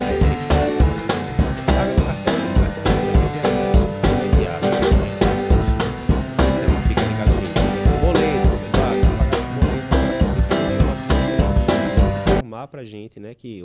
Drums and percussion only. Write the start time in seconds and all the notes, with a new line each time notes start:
0.10 ride
0.21 kick, ride
0.38 ride
0.50 snare, ride
0.68 ride
0.80 kick, ride
0.97 snare, ride
1.09 snare, ride
1.27 ride
1.39 kick, ride
1.56 snare, ride
1.68 snare, ride
1.85 ride
1.98 kick, ride
2.15 ride
2.27 snare, ride
2.44 ride
2.56 kick, snare, ride
2.74 ride
2.86 snare, ride
3.03 ride
3.15 kick, snare, ride
3.33 ride
3.44 snare, ride
3.62 ride
3.74 kick, ride
3.92 ride
4.04 snare, ride
4.21 ride
4.33 kick, snare, ride
4.50 ride
4.62 snare
4.72 snare
4.82 snare
4.92 kick, ride
5.09 ride
5.21 snare, ride
5.39 ride
5.50 kick, ride
5.68 kick, ride
5.80 snare, ride
5.97 ride
6.09 kick, ride
6.27 ride
6.39 snare, ride
6.56 ride
6.68 kick, ride
6.85 kick, ride
6.97 snare, ride
7.15 ride
7.26 kick, ride
7.44 snare, ride
7.56 snare, ride
7.73 ride
7.85 kick, ride
8.03 kick, ride
8.15 snare, ride
8.33 ride
8.44 kick, ride
8.62 ride
8.74 snare, ride
8.91 ride
9.03 kick, ride
9.21 kick, ride
9.33 snare, ride
9.50 ride
9.62 kick, ride
9.80 ride
9.92 snare, ride
10.10 ride
10.21 kick, ride
10.39 kick, ride
10.51 snare, ride
10.69 ride
10.80 kick, ride
10.98 ride
11.10 snare, ride
11.28 ride
11.39 kick, ride
11.56 kick, ride
11.68 snare, ride
11.86 ride
11.97 kick, ride
12.15 ride
12.27 snare, ride